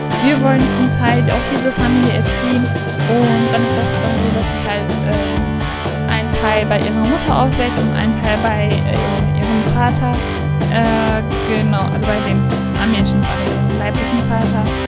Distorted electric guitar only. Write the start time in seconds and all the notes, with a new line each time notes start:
0.10 D3 A3 D4
0.35 D3 A3
0.58 G2 D3 G3
0.83 G2 D3
1.06 G2 D3
1.29 A#2 F3 A#3
1.54 muted distorted electric guitar stroke
1.77 G2 D3 G3
2.03 G2 D3
2.25 C3 G3 C4
2.50 G2 D3
2.75 G2 D3
2.99 G2 D3 G3
3.22 C3 G3 C4
4.16 G2 D3 G3
4.42 D3 A3 D4
4.66 D3 A3
4.89 D3 A3
5.12 D3 A3 D4
5.37 D3 A3
5.60 D3 A3 D4
5.85 D3 A3
6.09 D3 A3
6.33 D3 A3 D4
6.57 D3 A3
6.81 D3 A3
7.04 D3 A3 D4
7.28 D3 A3
7.52 D3 A3 D4
7.77 D3 A3
8.01 D3 A3
8.23 G2 D3 G3
8.47 G2 D3
8.70 G2 D3
8.93 G2 D3 G3
9.18 G2 D3
9.41 G2 D3 G3
9.64 G2 D3
9.89 G2 D3
10.13 G2 D3 G3
10.36 G2 D3
10.60 G2 D3
10.84 G2 D3 G3
11.08 G2 D3
11.30 G2 D3 G3
11.55 G2 D3
11.78 G2 D3
12.03 C3 G3 C4
12.27 C3 G3
12.50 C3 G3
12.74 C3 G3 C4
12.98 C3 G3
13.23 C3 G3 C4
13.47 C3 G3
13.70 C3 G3
13.94 C3 G3 C4
14.18 C3 G3
14.40 C3 G3
14.65 C3 G3 C4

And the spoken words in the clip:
wir wollen zum Teil auch diese Familie erziehen. Und dann ist das dann so, dass sie halt ähm, ein Teil bei ihrer Mutter aufwächst und ein Teil bei äh, ihrem Vater. Äh, genau, also bei dem armenischen Vater, bei ihrem leiblichen Vater